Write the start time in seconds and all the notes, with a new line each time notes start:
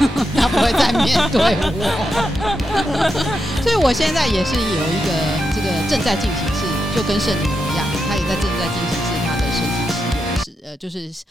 Already playing: G1 G2 D3 G3
0.17 G1 G2 D3, snare, open hi-hat
0.41 A#1 A#2 F3 A#3, kick
0.65 G1 G2 D3 G3, kick, open hi-hat
0.89 G1 G2 D3
1.14 G1 G2 D3, snare, open hi-hat
1.38 G2 D3 G3
1.62 G1 G2 D3, kick, open hi-hat
1.87 G1 G2 D3 G3
2.11 G1 G2 D3, snare, open hi-hat
2.35 G1 G2 D3, kick
2.59 G1 G2 D3 G3, kick, open hi-hat
2.85 G2 D3
3.08 G1 G2 D3, snare, open hi-hat
3.21 snare
3.33 G1 G2 D3 G3
3.57 G1 G2 D3, kick, open hi-hat
3.82 B1 G2 D3 G3, kick
4.05 C2 C3 G3 C4 C5 C6, snare, open hi-hat
4.19 snare
4.30 F1 F2 C3 F3, kick
4.53 G1 G2 D3 G3 D5 D6, kick, crash
4.57 G3
4.78 G1 F5 F6, open hi-hat
5.02 G1, snare, open hi-hat
5.26 G1 D3 G3, open hi-hat
5.31 G2
5.39 G5 G6
5.51 G1, kick, open hi-hat
5.76 open hi-hat
5.99 G2 D3 G3 F5 F6, snare, open hi-hat
6.24 D2 G2 D3 G3, kick, open hi-hat
6.46 G1 G2 D3 D5 D6, kick, open hi-hat
6.51 G3
6.72 G1, open hi-hat
6.95 G1 D5 D6, snare, open hi-hat
7.20 G1 G2 D3 G3, open hi-hat
7.44 G1 C5 C6, kick, open hi-hat
7.69 D2 A#4 A#5, open hi-hat
7.92 C2 G2 D3 G3 C5 C6, snare, open hi-hat
8.18 G1 G2 D3 G3, kick, open hi-hat
8.40 A#1 A#2 F3 A#3 D5 D6, kick, open hi-hat
8.44 A#3
8.65 A#1 F5 F6, open hi-hat
8.91 A#1, snare, open hi-hat
9.14 A#1 A#2 F3 A#3, open hi-hat
9.26 G5 G6
9.39 A#1, kick, open hi-hat
9.64 open hi-hat
9.87 A#2 F3 A#3 F5 F6, snare, open hi-hat
10.11 F2 A#2 F3 A#3, kick, open hi-hat
10.36 A#1 A#2 F3 A#3 D5 D6, kick, open hi-hat